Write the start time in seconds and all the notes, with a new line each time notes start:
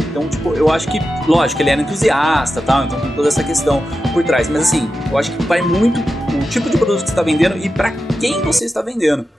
Already playing: E3
0.00 E2 A2 F#3 A3 C#4 E4
0.19 C#2 A2 F#3 A3 C#4 E4, snare
0.33 F#1 A2 E3 A3 C#4 E4, kick, snare
0.53 A2 E3 A3 C#4 E4, snare
0.66 A1 A2 E3 F#3 A3 C#4 E4, kick, snare, hi-hat pedal
0.87 A2 F#3 A3 C#4 E4 F#5, floor tom
1.00 E1 E2 B2 E3 G#3 B3 E4 F#5, kick, snare
1.21 B1 E2 B2 E3 G#3 B3 E4 B5, snare
1.34 C#2 E2 C#3 E3 G#3 B3 E4, kick, snare, hi-hat pedal
1.54 E2 C#3 E3 G#3 B3 E4 G5, snare
1.61 snare
1.68 D2 E2 B2 E3 G#3 B3 E4 F#5, kick, snare
1.87 E2 B2 E3 G#3 B3 E4 E5, snare
2.01 C#2 E2 C#3 E3 G#3 B3 E4, kick, snare, hi-hat pedal
2.22 E2 C#3 E3 G#3 B3 E4 E5, snare
2.35 E1 E2 B2 E3 G#3 B3 E4, kick, snare
2.55 E2 B2 E3 G#3 B3 E4, snare
2.68 B1 E2 C#3 E3 G#3 B3 E4 G5, kick, snare, hi-hat pedal
2.89 G#1 E2 C#3 E3 G#3 B3 E4 D5, snare
2.97 snare
3.02 D2 E2 B2 E3 G#3 B3 E4 E5, kick, snare
3.23 E2 B2 E3 G#3 B3 E4 G5, snare
3.36 E1 E2 C#3 E3 G#3 B3 E4 G5, kick, snare, hi-hat pedal
3.57 E2 C#3 E3 G#3 B3 E4 D5, snare
3.70 A1 A2 E3 A3 C#4 E4 E5, kick, snare
3.91 E2 A2 E3 A3 C#4 E4 G5, snare
4.04 E2 A2 E3 F#3 A3 C#4 E4 G5, kick, snare, hi-hat pedal
4.25 A2 F#3 A3 C#4 E4 C5, snare
4.37 D2 D3 A3 D4 F#4 E5, kick, snare
4.58 D3 A3 D4 F#4 A5, snare
4.72 B1 D3 A3 B3 D4 F#4 F#5, kick, snare, hi-hat pedal
4.92 D3 A3 B3 D4 F#4, snare
5.00 snare
5.05 A1 A2 E3 A3 C#4 E4, kick, snare
5.25 A2 E3 A3 C#4 E4, snare
5.38 E2 A2 E3 F#3 A3 C#4 E4, kick, snare, hi-hat pedal
5.60 C#2 A2 F#3 A3 C#4 E4 C6, snare
5.67 snare
5.73 E1 E2 B2 E3 G#3 B3 E4 G5, kick, snare
5.94 E2 B2 E3 G#3 B3 E4, snare
6.06 E1 E2 C#3 E3 G#3 B3 E4, kick, snare, hi-hat pedal
6.27 E2 C#3 E3 G#3 B3 E4 E5, snare
6.40 A1 A2 E3 A3 C#4 E4, kick, snare, crash
6.61 E2 A3 C#4 E4 E5, snare
6.74 F#2 E3 A3 C#4 E4 C5, kick, snare, hi-hat pedal
6.95 A3 C#4 E4 E5, snare
7.08 F#2 A2 E3 A3 C#4 E4, kick, snare
7.28 A3 C#4 E4 G5, snare
7.42 F#2 E3 A3 C#4 E4 E5, kick, snare, hi-hat pedal
7.63 A3 C#4 E4, snare
7.76 D2 D3 A3 D4 F#4, kick, snare
7.97 A3 D4 F#4, snare
8.09 A2 D3 A3 D4 F#4, kick, snare, hi-hat pedal
8.30 F#2 A3 D4 F#4 D5, snare
8.38 snare
8.43 B1 D3 A3 D4 F#4 B4, kick, snare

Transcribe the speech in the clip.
Então, tipo, eu acho que, lógico, ele era entusiasta tal, então tem toda essa questão por trás. Mas assim, eu acho que vai muito o tipo de produto que você tá vendendo e para quem você está vendendo.